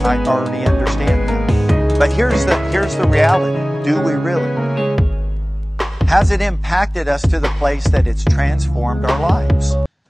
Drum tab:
HH |x---x---x---x---x---x---x---o---|x---xxxxx---x---x---x-x-x---xxxx|--------------------------------|--------------------------------|
CP |----------------x---------------|----------------x---------------|--------------------------------|----------------x---------------|
SD |----------------o---------------|----------------o---------------|--------------------------------|----------------o---------------|
BD |------------o-------o-------o---|o-------------------------o-----|--------------------------------|o-------------------o---o-------|

HH |--------------------------------|--------------------------------|
CP |----------------x---------------|----------------x---------------|
SD |----------------o---------------|----------------o---------------|
BD |------------o-----------o-o-----|o-------------------o---o-------|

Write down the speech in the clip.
I already understand that. But here's the, here's the reality. Do we really? Has it impacted us to the place that it's transformed our lives?